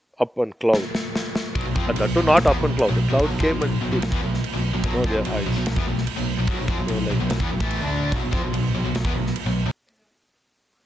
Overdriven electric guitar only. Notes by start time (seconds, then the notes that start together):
1.57 B2 F#3
1.67 B2 F#3
1.78 F3 C4
1.88 B2 F#3
1.98 B2 F#3
2.19 B2 F#3
2.30 B2 F#3
2.39 B2 F#3
2.48 E3 B3
2.58 B2 F#3
2.89 B2 F#3
3.11 B2 F#3
3.20 B2 F#3
3.29 B2 F#3
3.40 F3 C4
3.51 B2 F#3
3.60 B2 F#3
3.81 B2 F#3
3.91 B2 F#3
4.01 B2 F#3
4.10 E3 B3
4.21 B2 F#3
4.53 B2 F#3
4.74 B2 F#3
4.84 B2 F#3
4.95 B2 F#3
5.06 F3 C4
5.16 B2 F#3
5.27 B2 F#3
5.47 B2 F#3
5.58 B2 F#3
5.67 B2 F#3
5.76 E3 B3
5.88 B2 F#3
6.18 B2 F#3
6.37 B2 F#3
6.48 B2 F#3
6.60 B2 F#3
6.69 F3 C4
6.80 B2 F#3
6.89 B2 F#3
7.11 B2 F#3
7.22 B2 F#3
7.32 B2 F#3
7.42 E3 B3
7.52 B2 F#3
7.61 A2 E3 A3
7.82 D3 A3 D4
8.12 B2 F#3
8.23 B2 F#3
8.33 F3 C4
8.44 B2 F#3
8.54 B2 F#3
8.75 B2 F#3
8.85 B2 F#3
8.95 B2 F#3
9.04 E3 B3
9.16 B2 F#3
9.46 B2 F#3
9.66 B2 F#3